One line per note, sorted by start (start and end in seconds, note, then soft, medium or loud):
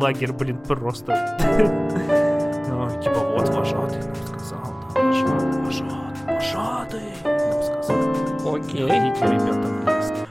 0.00 1.43 F2 soft
0.00 1.44 C3 soft
0.00 1.42 D3 soft
0.00 1.45 A3 soft
0.00 1.46 C4 medium
0.00 1.46 E4 medium
0.00 1.11 F4 soft
0.00 0.10 C5 medium
0.00 1.47 D5 medium
0.00 1.44 E5 medium
1.10 1.43 F4 medium
1.10 1.41 F5 medium
1.40 3.36 E2 soft
1.40 3.38 D3 soft
1.44 3.38 G3 soft
1.44 2.06 E4 medium
1.44 2.10 E5 medium
1.51 3.41 A#3 medium
2.09 3.03 D4 medium
2.09 3.02 D5 medium
3.06 3.98 C#4 medium
3.06 3.98 C#5 medium
3.36 5.30 A2 medium
3.36 5.31 E3 soft
3.36 5.32 G3 soft
3.41 5.33 C#3 medium
4.96 5.35 C4 medium
4.96 5.91 C5 medium
5.26 9.19 D2 soft
5.26 7.87 D3 soft
5.32 9.23 F3 soft
5.37 7.89 C4 soft
6.28 7.21 E4 medium
6.28 7.21 E5 medium
7.25 7.40 D4 medium
7.25 7.40 D5 medium
7.89 9.22 D3 soft
7.89 9.22 E3 soft
7.89 9.23 A3 soft
7.89 8.85 C4 medium
7.89 8.92 C5 medium
8.90 9.20 G4 medium
8.90 9.24 G5 medium
9.22 10.26 G#2 medium
9.22 10.26 G#3 soft
9.22 10.26 A#3 medium
9.22 10.26 C4 medium
9.22 9.83 F4 medium
9.22 9.83 F5 medium
9.87 10.26 D#4 medium
9.87 10.26 D#5 loud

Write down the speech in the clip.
Лагерь, блин, просто. Ну, типа, вот вожатый нам сказал, да, вожатый, вожатый, вожатый нам сказал. Окей. Ходите, ребята, в лес.